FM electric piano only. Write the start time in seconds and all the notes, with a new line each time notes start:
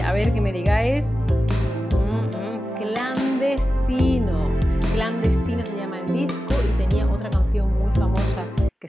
0.24 A#2 A#3 C#4 G#4 C5
1.28 A2 A3 E4 G4 C5
1.91 A2 A3 E4 G4 C5 D5
2.33 E5
2.75 G5
3.17 A5
3.58 C6
3.99 F3 C4 E4 G4 A4
5.24 F3 C4 E4 G4 A4
6.07 F3 C4 E4 G4 C5
6.91 A#2 A#3 C#4 G#4 C5
7.95 A2 A3 E4 G4 C5
8.58 A2 A3 E4 G4 D5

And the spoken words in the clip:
a ver que me digáis. Mm, mm, clandestino. Clandestino se llama el disco y tenía otra canción muy famosa que